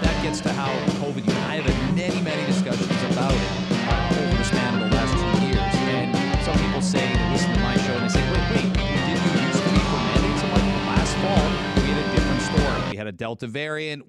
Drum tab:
CC |x---------------|----------------|x---x---x---x---|x---x---x---x---|
HH |----o---o---o---|o---o-----------|----------------|----------------|
SD |o---o---o---o---|o---o---o-ooo-oo|o---o---o---o---|o---o---o---o---|
BD |o---------------|o---------------|o-----o---o-----|o-o---o-------o-|

CC |x---x---x---x---|x---x-----------|x---------------|----------------|
HH |----------------|----------------|----o---o---o---|o---o---o---o---|
SD |o---o---o---o---|o---o---o-ooo-oo|o---o---o---o---|o---o---o---o---|
BD |o-----o---o-----|o-o---o---------|o---o---o---o---|o---o---o---o---|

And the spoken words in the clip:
that gets to how covid you and i have had many many discussions about it uh, over the span of the last two years. And some people say they listen to my show and they say wait wait didn't you used to be for mandates? I'm like last fall we had a different story. We had a delta variant.